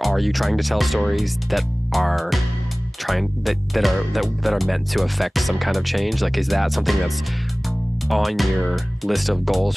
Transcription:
0.04 C2, closed hi-hat
0.43 D2, closed hi-hat
0.66 closed hi-hat
0.81 D2, kick, cross-stick, closed hi-hat
1.18 A#1, closed hi-hat
1.42 closed hi-hat
1.57 A#1, closed hi-hat
1.94 D2, closed hi-hat
2.18 closed hi-hat
2.32 A#1, kick, cross-stick, closed hi-hat
2.71 closed hi-hat
2.94 closed hi-hat
3.08 G1, closed hi-hat
3.47 G1, closed hi-hat
3.70 closed hi-hat
3.84 G#1, kick, cross-stick, closed hi-hat
4.23 G#1, closed hi-hat
4.46 closed hi-hat
4.61 G1, closed hi-hat
4.98 G1, closed hi-hat
5.22 closed hi-hat
5.36 F1, kick, cross-stick, closed hi-hat
5.74 closed hi-hat
5.98 closed hi-hat
6.12 C2, closed hi-hat
6.50 D2, closed hi-hat
6.74 closed hi-hat
6.88 D2, kick, cross-stick, closed hi-hat
7.26 A#1, closed hi-hat
7.49 closed hi-hat
7.64 A#1, closed hi-hat
8.01 D2, closed hi-hat
8.25 closed hi-hat
8.39 A#1, kick, cross-stick, closed hi-hat
8.78 closed hi-hat
9.02 closed hi-hat
9.15 G1, closed hi-hat
9.54 G1, closed hi-hat

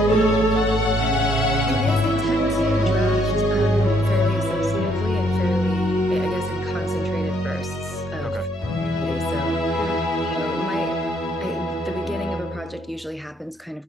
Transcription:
Already playing: A1 A2 B3 E4 B4 C#5
0.09 A3 A4 C#5
0.56 C#5 F#5
0.99 C#3 C#4 E5
1.72 G#2
1.77 C#4
1.81 G#4
1.85 E4 C#5
1.90 G#1 E3 C#5 E5
2.37 D#5
2.83 F#3 F#4
3.31 G#3 G#4
3.84 E3 E4 C#5
4.40 B4
4.75 F#2
4.80 C#4
4.84 G#4
4.89 A#4
4.94 F#1 F#3 F#4
6.11 A#4
6.71 C#5
7.32 D#5
7.97 C#5
8.62 E2 E3 E4 G#4 B4 E5
8.69 E3
8.76 E4
8.83 G#4
8.90 B4
8.97 G#5

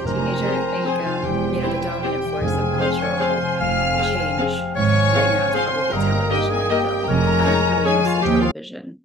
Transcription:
Already playing: C4 C5
0.05 F1 F2 C4 A#4 C5 G#5 A#5
0.26 C4
0.45 C4 G#4 C5
0.66 G#4
0.86 C4 G#4 C5 G#5
1.05 C3 F4 F5
1.23 E1 E2 G4 G5
1.44 C4
1.63 C4 E4 G4 C5 E5
1.85 G4
2.02 C4 G4 C5 G5
2.25 E3
2.41 F1 F2 C4 G#4 F5 G#5
2.61 C4
2.80 C4 G#4 C5 F5 C6
3.01 G#4 C#5 C#6
3.20 C4 G#4 C5 F5 C6
3.42 C3
3.60 F1 F2 F5 F6
3.79 C4
3.98 C4 G#4 C5 F5
4.19 G#4
4.39 C4 G#4 F5
4.59 C3
4.76 G#1 G#2 C4 C#5 F5 G#5 C#6
4.96 C4
5.14 C4 F4 G#4 F5
5.36 C5
5.54 C4 F4 G#4 C5 F5 C6
5.75 C4
5.91 G1 G2 A#3 A#4 D#5 G5 A#5
6.11 A#3
6.29 A#3 D#4 G4 A#4 D#5 G5
6.50 G#4 A#4 G#5
6.70 A#3 D#4 G4 A#4 D#5 G5
6.90 A#3
7.07 F1 F2 F3 G#3 A#4 C#5 G#5 A#5
7.27 G#3
7.45 G#3 C#4 G#4 C#5
7.66 G#4
7.85 G#3 C#4 G#4 C#5 G#5
8.05 F4 F5
8.22 D#2 D#3 C4 G4 D#5 G5
8.41 C4 F4 F5

